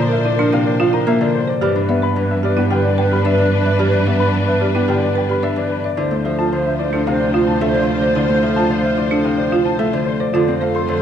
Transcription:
Already playing: cello A#2, harp C3 D3 F3 A#3 C4, string section D4 C5, grand piano C5
0.07 alto flute A#4
0.12 grand piano E5
0.25 marimba E4, grand piano D5
0.35 harp F3, marimba D4, alto flute A#4
0.39 grand piano A#4
0.53 harp C3, marimba E4, grand piano F5
0.63 alto flute A#4, grand piano D5
0.80 marimba F4, grand piano F5
0.92 marimba E4, alto flute A#4, grand piano A#5
1.07 harp A#3, marimba A#4, grand piano E5
1.20 harp D3, alto flute A#4, grand piano D5
1.35 grand piano C5
1.48 marimba C5, grand piano D5
1.61 cello G2, harp E3, string section D4 B4, marimba G4, alto flute B4, grand piano D5
1.75 harp D4, grand piano B4
1.89 harp B3, alto flute B4, marimba D5, grand piano E5
2.02 marimba B4, grand piano B5
2.16 harp E3, grand piano B4, alto flute B4
2.31 grand piano E5
2.43 marimba G4, alto flute B4, grand piano D5
2.57 harp B3, marimba E4, grand piano G4
2.71 harp D3, marimba G4, alto flute B4, grand piano G5
2.85 grand piano D5
2.98 marimba B4, grand piano G5
3.02 alto flute B4
3.12 marimba G4, grand piano B5
3.25 harp D4, marimba D5, grand piano E5
3.30 alto flute B4
3.38 harp E3, grand piano D5
3.53 grand piano B4
3.59 alto flute B4
3.66 grand piano D5, marimba E5
3.79 harp E3, marimba G4, grand piano D5
3.87 alto flute B4
3.93 harp D4, grand piano B4
4.06 harp B3, marimba D5, grand piano E5
4.15 alto flute B4
4.20 marimba B4, grand piano B5
4.34 harp E3, grand piano B4
4.43 alto flute B4
4.48 grand piano E5
4.61 marimba G4, grand piano D5
4.72 harp B3, marimba E4, grand piano G4, alto flute B4
4.88 harp D3, marimba G4, grand piano G5
5.00 alto flute B4, grand piano D5
5.15 marimba B4, grand piano G5
5.28 marimba G4, alto flute B4, grand piano B5
5.43 harp D4, marimba D5, grand piano E5
5.56 harp E3, alto flute B4, grand piano D5
5.71 grand piano B4
5.84 grand piano D5, marimba E5
5.97 cello D2, harp D3, marimba E4, string section F4 C5, alto flute C5, grand piano D5
6.11 harp A3, grand piano C5
6.25 harp F3, marimba A4, alto flute C5, grand piano E5
6.39 marimba F4, grand piano A5
6.52 harp D3, grand piano C5, alto flute C5
6.66 grand piano E5
6.79 marimba E4, alto flute C5, grand piano D5
6.93 harp F3, marimba D4, grand piano A4
7.07 harp C3, marimba E4, alto flute C5, grand piano F5
7.20 grand piano D5
7.33 marimba F4, grand piano F5
7.39 alto flute C5
7.47 marimba E4, grand piano A5
7.61 harp A3, marimba A4, grand piano E5
7.67 alto flute C5
7.74 harp D3, grand piano D5
7.89 grand piano C5
7.95 alto flute C5
8.01 marimba C5, grand piano D5
8.15 harp D3, marimba E4, grand piano D5
8.23 alto flute C5
8.29 harp A3, grand piano C5
8.42 harp F3, marimba A4, grand piano E5
8.51 alto flute C5
8.56 marimba F4, grand piano A5
8.70 harp D3, grand piano C5
8.80 alto flute C5, grand piano E5
8.98 marimba E4, grand piano D5
9.07 harp F3, grand piano A4, alto flute C5
9.11 marimba D4
9.24 harp C3, marimba E4, grand piano F5
9.36 alto flute C5, grand piano D5
9.52 marimba F4, grand piano F5
9.64 marimba E4, alto flute C5, grand piano A5
9.79 harp A3, marimba A4, grand piano E5
9.92 harp D3, alto flute C5, grand piano D5
10.06 grand piano C5
10.20 marimba C5, grand piano D5
10.33 cello F2, harp D3, string section F4 C5, marimba F4, alto flute A4, grand piano D5
10.47 harp C4, grand piano C5
10.61 harp A3, alto flute A4, marimba C5, grand piano F5
10.75 marimba A4, grand piano C6
10.88 harp D3, alto flute A4, grand piano C5

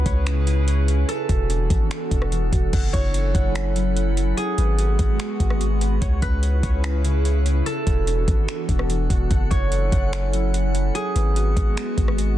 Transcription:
Already playing: ambient pad C#3 C#4 E4 G#4 B4, synth keys C#4, synth texture C#4 B4 E5, harp B4
0.06 808-style bass C#2, synth keys C#5, kick, closed hi-hat
0.26 synth keys C#4, finger snap, closed hi-hat
0.47 synth keys C#3, closed hi-hat
0.68 synth keys C#5, closed hi-hat
0.88 synth keys C#4, closed hi-hat
1.08 ambient pad E3 B3 D4 F#4 A4, synth texture D4 A4 F#5, harp A4, closed hi-hat
1.29 808-style bass E1, synth keys F#4, kick, closed hi-hat
1.50 synth keys D4, closed hi-hat
1.70 808-style bass G#1, kick, closed hi-hat
1.91 finger snap, closed hi-hat
2.11 808-style bass E1, synth keys D4, kick, closed hi-hat
2.22 cross-stick
2.32 synth keys E3, closed hi-hat
2.52 808-style bass E1, synth keys F#4, kick, closed hi-hat
2.73 808-style bass F#1, ambient pad F#3 C#4 E4 A4 G#5, synth texture E4 A4 F#5, synth keys F#5, kick, closed hi-hat, crash
2.93 808-style bass F#1, synth keys E4, harp C#5, kick, closed hi-hat
3.14 closed hi-hat
3.35 808-style bass F#1, synth keys F#5, kick, closed hi-hat
3.55 synth keys E4, finger snap, closed hi-hat
3.76 synth keys F#3, closed hi-hat
3.96 synth keys F#5, closed hi-hat
4.17 synth keys E4, closed hi-hat
4.37 ambient pad G#3 B3 F#4, synth texture B3 G#4 F#5, harp G#4, closed hi-hat
4.58 808-style bass G#1, synth keys B4, closed hi-hat
4.79 synth keys F#4, closed hi-hat
4.99 808-style bass G#1, kick, closed hi-hat
5.20 finger snap, closed hi-hat
5.40 808-style bass G#1, synth keys F#4, kick, closed hi-hat
5.50 cross-stick
5.61 synth keys G#3, closed hi-hat
5.81 synth keys B4, closed hi-hat
6.01 808-style bass C#2, ambient pad C#3 C#4 E4 G#4 B4, synth texture C#4 B4 E5, synth keys C#5, kick, closed hi-hat
6.22 808-style bass C#2, synth keys C#4, harp B4, kick, closed hi-hat
6.43 closed hi-hat
6.63 808-style bass C#2, synth keys C#5, kick, closed hi-hat
6.84 synth keys C#4, finger snap, closed hi-hat
7.04 synth keys C#3, closed hi-hat
7.25 synth keys C#5, closed hi-hat
7.45 synth keys C#4, closed hi-hat
7.66 ambient pad E3 B3 D4 F#4 A4, synth texture D4 A4 F#5, harp A4, closed hi-hat
7.86 808-style bass E1, synth keys F#4, kick, closed hi-hat
8.07 synth keys D4, closed hi-hat
8.28 808-style bass G#1, kick, closed hi-hat
8.48 finger snap, closed hi-hat
8.69 808-style bass E1, synth keys D4, kick, closed hi-hat
8.79 cross-stick
8.90 synth keys E3, closed hi-hat
9.10 808-style bass E1, synth keys F#4, kick, closed hi-hat
9.31 808-style bass F#1, ambient pad F#3 C#4 E4 A4 G#5, synth texture E4, synth keys F#5, kick, closed hi-hat
9.51 808-style bass F#1, synth keys E4, harp C#5, kick, closed hi-hat
9.72 closed hi-hat
9.92 808-style bass F#1, synth keys F#5, kick, closed hi-hat
10.13 finger snap, closed hi-hat
10.33 synth keys F#3, closed hi-hat
10.54 synth keys F#5, closed hi-hat
10.74 synth keys E4, closed hi-hat
10.95 ambient pad G#3 B3 F#4, synth texture B3 G#4, harp G#4, closed hi-hat
11.16 808-style bass G#1, synth keys B4, closed hi-hat
11.36 synth keys F#4, closed hi-hat
11.57 808-style bass G#1, kick, closed hi-hat
11.77 finger snap, closed hi-hat
11.97 808-style bass G#1, synth keys F#4, kick, closed hi-hat
12.08 cross-stick
12.18 synth keys G#3, closed hi-hat

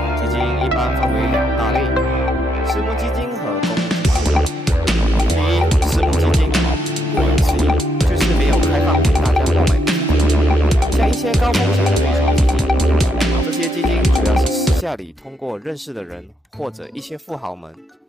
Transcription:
Already playing: wobble bass D2, analog synth pad D3 D4 F4 A#4 F5, synth pluck G5
0.40 low woodblock
0.61 low woodblock
0.71 wobble bass C2, analog synth pad C3 C4 E4 G4 G5, synth pluck E5
1.03 low woodblock
1.34 synth pluck D5
1.75 low woodblock
1.96 synth pluck C5
2.28 low woodblock
2.38 wobble bass C2, analog synth pad A4 E5
2.70 low woodblock
3.21 swell
3.63 snare
3.77 snare
3.91 snare
4.05 wobble bass D2, analog synth pad D3 D4 E4 F4 A4, kick, closed hi-hat, crash
4.15 closed hi-hat, low woodblock
4.26 wobble bass D2, closed hi-hat
4.36 low woodblock
4.46 closed hi-hat
4.67 wobble bass E2, kick, open hi-hat
4.88 wobble bass A1, snare, clap, closed hi-hat
5.20 closed hi-hat, low woodblock
5.30 wobble bass E2, closed hi-hat
5.61 low woodblock
5.71 wobble bass D2, kick, closed hi-hat
5.82 closed hi-hat, low woodblock
5.92 wobble bass D2, kick, closed hi-hat
6.03 low woodblock
6.13 wobble bass E2, closed hi-hat
6.34 wobble bass C2, kick, open hi-hat
6.55 snare, clap, closed hi-hat
6.86 closed hi-hat
6.96 closed hi-hat
7.17 wobble bass C2, low woodblock
7.38 wobble bass D2, analog synth pad G4, kick, closed hi-hat
7.49 closed hi-hat, low woodblock
7.59 wobble bass D2, closed hi-hat
7.70 low woodblock
7.80 closed hi-hat
8.01 wobble bass E2, kick, open hi-hat
8.21 wobble bass A1, snare, clap, closed hi-hat
8.53 closed hi-hat, low woodblock
8.63 wobble bass E2, closed hi-hat
8.95 low woodblock
9.05 wobble bass D2, kick, closed hi-hat
9.15 closed hi-hat, low woodblock
9.25 wobble bass D2, kick, closed hi-hat
9.36 low woodblock
9.46 wobble bass E2, closed hi-hat
9.67 kick, open hi-hat
9.88 snare, clap, closed hi-hat
10.09 wobble bass D2
10.20 closed hi-hat
10.30 closed hi-hat
10.51 low woodblock
10.71 wobble bass C2, analog synth pad C4 G4, kick, closed hi-hat
10.82 closed hi-hat, low woodblock
10.92 wobble bass C2, closed hi-hat
11.03 low woodblock
11.13 closed hi-hat
11.34 wobble bass D2, kick, open hi-hat
11.55 wobble bass G2, snare, clap, closed hi-hat
11.86 closed hi-hat, low woodblock
11.96 wobble bass D2, closed hi-hat
12.28 low woodblock
12.38 wobble bass C2, kick, closed hi-hat
12.49 closed hi-hat, low woodblock
12.59 wobble bass C2, kick, closed hi-hat
12.70 low woodblock
12.80 wobble bass D2, closed hi-hat
13.00 wobble bass A#1, kick, open hi-hat
13.21 snare, clap, closed hi-hat
13.53 closed hi-hat
13.63 closed hi-hat
13.84 wobble bass A#1, low woodblock
14.05 wobble bass C2, analog synth pad F4, kick, closed hi-hat
14.15 closed hi-hat, low woodblock
14.26 wobble bass C2, closed hi-hat
14.36 low woodblock
14.46 closed hi-hat
14.67 wobble bass D2, kick, open hi-hat

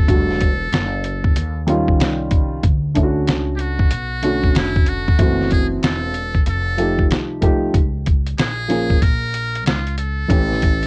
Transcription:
Already playing: muted trumpet A4
0.07 upright bass E1, upright piano D3 G3 A3 F#4, kick, closed hi-hat
0.31 snare
0.41 kick, closed hi-hat
0.72 upright bass F#1, snare, closed hi-hat
1.04 closed hi-hat
1.24 kick
1.36 upright bass D#2, closed hi-hat
1.67 upright piano D#3 G3 C#4 F4, closed hi-hat
1.88 kick
2.00 upright bass C2, snare, closed hi-hat
2.31 kick, closed hi-hat
2.63 upright bass D2, kick, closed hi-hat
2.94 upright piano A3 C#4 D4 E4, kick, closed hi-hat
3.03 upright piano F#4
3.28 upright bass C#2, snare, closed hi-hat
3.56 muted trumpet G4, closed hi-hat
3.61 muted trumpet F#4
3.79 kick
3.91 upright bass B1, closed hi-hat
4.22 upright piano D3 A3 C#4 F#4, closed hi-hat
4.43 kick
4.55 upright bass F1, muted trumpet E4, snare, closed hi-hat
4.76 kick
4.86 muted trumpet F#4, closed hi-hat
5.08 kick
5.18 upright bass F#1, upright piano E3 A3 C4 F#4, kick, closed hi-hat
5.41 snare
5.51 muted trumpet G#4, kick, closed hi-hat
5.83 upright bass E1, muted trumpet A4, snare, closed hi-hat
6.14 closed hi-hat
6.35 kick
6.46 upright bass F1, muted trumpet A4, closed hi-hat
6.77 upright piano F3 A3 D#4 G4, closed hi-hat
6.99 kick
7.10 upright bass C2, snare, closed hi-hat
7.41 upright piano F3 A3 D#4 G4, kick, closed hi-hat
7.74 upright bass C#2, kick, closed hi-hat
8.06 kick, closed hi-hat
8.27 closed hi-hat
8.38 upright bass A#1, muted trumpet G#4, snare, closed hi-hat
8.68 upright piano F3 A#3 C#4 G#4, snare, closed hi-hat
8.90 kick
9.02 upright bass A#1, muted trumpet A#4, kick, closed hi-hat
9.34 closed hi-hat
9.55 closed hi-hat
9.66 upright bass C#2, muted trumpet F4, snare, closed hi-hat
9.87 closed hi-hat
9.98 muted trumpet A4, closed hi-hat
10.28 upright bass A1, upright piano E3 A3 C#4 G4, kick, closed hi-hat
10.52 snare
10.62 kick, closed hi-hat
10.83 closed hi-hat

